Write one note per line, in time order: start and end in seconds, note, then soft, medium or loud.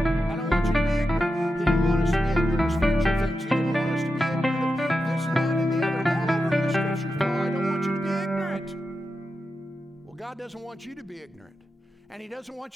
0.00 0.16 D3 medium
0.00 0.63 F3 loud
0.00 0.17 A3 medium
0.00 0.18 E4 loud
0.05 0.18 F1 loud
0.05 0.49 E3 medium
0.05 0.49 E4 medium
0.16 0.28 D1 loud
0.16 0.48 D3 medium
0.16 0.48 E3 medium
0.16 0.49 A3 medium
0.16 0.49 E4 medium
0.52 1.18 D1 loud
0.52 0.70 F3 medium
0.52 0.70 F4 medium
0.62 1.25 D3 medium
0.62 1.26 F3 medium
0.62 1.26 A3 medium
0.62 1.27 E4 medium
0.75 1.07 D4 medium
0.75 1.08 D5 medium
1.09 1.19 E3 medium
1.09 1.18 E4 medium
1.21 1.65 F3 medium
1.21 1.64 F4 medium
1.66 2.61 D1 loud
1.66 1.90 D3 loud
1.66 1.90 F3 medium
1.66 2.11 F3 medium
1.66 1.91 A3 loud
1.66 1.91 E4 loud
1.66 2.10 F4 loud
2.00 2.24 D3 medium
2.00 2.25 F3 medium
2.00 2.25 A3 medium
2.00 2.26 E4 medium
2.13 2.31 G3 medium
2.13 2.31 G4 medium
2.35 2.67 D3 medium
2.35 2.67 F3 medium
2.35 2.55 F3 medium
2.35 2.68 A3 medium
2.35 2.68 E4 medium
2.35 2.54 F4 medium
2.59 2.81 D2 loud
2.59 2.78 E3 medium
2.59 2.77 E4 medium
2.81 3.27 D1 loud
2.81 3.29 D3 medium
2.81 3.29 F3 medium
2.81 3.30 A3 medium
2.81 3.00 D4 medium
2.81 3.30 E4 medium
2.81 3.01 D5 medium
3.05 3.24 G3 medium
3.05 3.23 G4 medium
3.50 3.74 C3 loud
3.50 3.75 E3 medium
3.50 3.75 G3 medium
3.50 3.69 C4 medium
3.50 3.76 E4 loud
3.50 3.70 C5 medium
3.74 4.18 D4 medium
3.74 4.18 D5 medium
3.85 4.17 C3 medium
3.85 4.17 E3 medium
3.85 4.18 G3 medium
3.85 4.18 E4 medium
4.21 4.39 E3 medium
4.21 4.39 E4 medium
4.31 4.95 C3 medium
4.31 4.95 E3 medium
4.31 4.95 G3 medium
4.31 4.96 C4 medium
4.44 4.76 C4 medium
4.44 4.77 C5 medium
4.78 4.87 D4 medium
4.78 4.88 D5 medium
4.90 5.34 E3 medium
4.90 5.33 E4 medium
5.35 5.59 C3 loud
5.35 5.60 E3 loud
5.35 5.80 E3 medium
5.35 5.60 G3 loud
5.35 5.79 E4 loud
5.35 5.60 E4 loud
5.70 5.94 C3 medium
5.70 5.94 E3 medium
5.70 5.95 G3 medium
5.70 5.95 E4 medium
5.82 6.01 G3 medium
5.82 6.00 G4 loud
6.04 6.36 C3 medium
6.04 6.37 E3 medium
6.04 6.24 F3 medium
6.04 6.37 G3 medium
6.04 6.38 E4 medium
6.04 6.23 F4 medium
6.29 6.47 E3 medium
6.29 6.47 E4 medium
6.50 6.98 C3 medium
6.50 6.98 E3 medium
6.50 6.99 G3 medium
6.50 6.70 D4 medium
6.50 6.99 E4 medium
6.50 6.70 D5 medium
6.74 6.93 G3 medium
6.74 6.92 G4 medium
7.16 10.87 D3 medium
7.16 10.91 G3 medium
7.21 8.55 G3 medium
7.21 10.94 A#3 medium
7.26 10.97 F4 medium